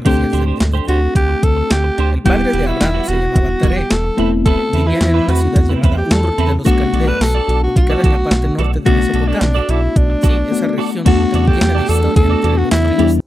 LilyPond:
<<
  \new Staff \with { instrumentName = "Clean electric guitar" } { \time 4/4 \key b \phrygian \tempo 4 = 109 <d' g' c''>16 r16 <d' g' c''>16 <d' g' c''>16 r16 <d' g' c''>16 <d' g' c''>16 r4. r16 <d' g' c''>16 r16 | <g b fis'>16 r16 <g b fis'>16 <g b fis'>16 r16 <g b fis'>16 <g b fis'>16 r8. <g b fis'>16 r8. <c' e' b'>16 r16 | <c' e' b'>16 r16 <c' e' b'>16 <c' e' b'>16 r16 <c' e' b'>16 <c' e' b'>16 r8 <c' e' b'>16 <c' e' b'>16 r8. <c' e' b'>16 r16 | <fis' a' d''>16 r16 <fis' a' d''>16 <fis' a' d''>16 r16 <fis' a' d''>16 <fis' a' d''>16 r8 <fis' a' d''>16 <fis' a' d''>16 r8. <fis' a' d''>16 r16 |
<fis' a' d''>16 r16 <fis' a' d''>16 <fis' a' d''>16 r16 <fis' a' d''>16 <fis' a' d''>16 r8. <fis' a' d''>16 r8. <fis' a' d''>16 r16 | <fis' a' d''>16 r16 <fis' a' d''>16 <fis' a' d''>16 r16 <fis' a' d''>16 <fis' a' d''>16 r8 <fis' a' d''>16 <fis' a' d''>16 r8. <e' g' d''>16 r16 | }
  \new Staff \with { instrumentName = "Alto saxophone" } { \time 4/4 \key b \phrygian g'8. r8. fis'8 g'8 a'8 g'8. r16 | g'8. e'8. fis'4~ fis'16 g'16 a'8. r16 | a'8. e'8. fis'8. r8 g'16 a'8. r16 | fis'8. b'16 a'8. fis'16 fis'4. r8 |
fis'8. d'8. e'8 d'4. r8 | fis'8. g'8. a'8 a'8. fis'16 e'8. r16 | }
  \new Staff \with { instrumentName = "FM electric piano" } { \time 4/4 \key b \phrygian <a c' d' a'>1 | <g b e' fis''>2.~ <g b e' fis''>8 <a b c' e'>8~ | <a b c' e'>2.~ <a b c' e'>8 r8 | <a b d' fis'>1 |
<a b d' fis'>2. <a b d' fis'>4 | <a b d' fis''>2.~ <a b d' fis''>8 <g b d' e'>8 | }
  \new Staff \with { instrumentName = "String machine" } { \time 4/4 \key b \phrygian r1 | r1 | r1 | r1 |
r1 | <a b d'>2.~ <a b d'>8 <e g b>8 | }
  \new Staff \with { instrumentName = "Analog synth bass" } { \clef bass \time 4/4 \key b \phrygian d,8 d,8 d,8 d,8 d,8 d,8 d,8 d,8 | e,,8 e,,8 e,,8 e,,8 e,,8 e,,8 e,,8 e,,8~ | e,,8 e,8 e,8 e,8 e,8 e,8 e,8 e,8 | b,,8 b,,8 b,,8 b,,8 b,,8 b,,8 b,,8 b,,8 |
b,,8 b,,8 b,,8 b,,8 b,,8 b,,8 r4 | e,8 e,8 e,8 e,8 e,8 e,8 e,8 e,8 | }
  \new DrumStaff \with { instrumentName = "Drums" } \drummode { \time 4/4 <hh bd>8 hh8 <hh sn>8 hh8 <hh bd>8 <hh bd>8 <hh sn>8 hh8 | <hh bd>8 hh8 <hh sn>8 hh8 <hh bd>8 <hh bd>8 <hh sn>8 hh8 | <hh bd>8 hh8 <hh sn>8 hh8 <hh bd>8 <hh bd>8 <hh sn>8 hh8 | <hh bd>8 hh8 <hh sn>8 hh8 <hh bd>8 <hh bd>8 <hh sn>8 hh8 |
<hh bd>8 hh8 <hh sn>8 hh8 <hh bd>8 <hh bd>8 r4 | <cymc hh bd>8 hh16 bd16 <hh sn>8 hh8 <hh bd>8 hh8 <hh sn>8 hh8 | }
>>